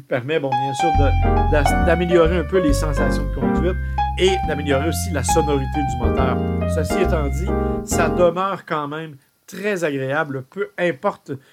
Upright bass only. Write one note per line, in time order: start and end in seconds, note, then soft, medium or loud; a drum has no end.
0.94 1.78 F1 medium
1.81 2.22 D2 medium
2.25 2.66 D2 medium
2.68 3.37 G1 medium
3.41 muted upright bass stroke soft
3.56 4.39 C2 medium
4.43 5.26 F2 medium
5.30 5.84 C2 medium
5.88 6.02 D#2 medium
6.03 6.16 E2 medium
6.18 6.86 F2 medium
6.90 muted upright bass stroke soft
7.04 7.73 C2 medium
7.77 muted upright bass stroke soft
7.91 8.18 F1 medium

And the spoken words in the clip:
permet, bon, bien sûr, d'améliorer un peu les sensations de conduite et d'améliorer aussi la sonorité du moteur. Ceci étant dit, ça demeure quand même très agréable, peu importe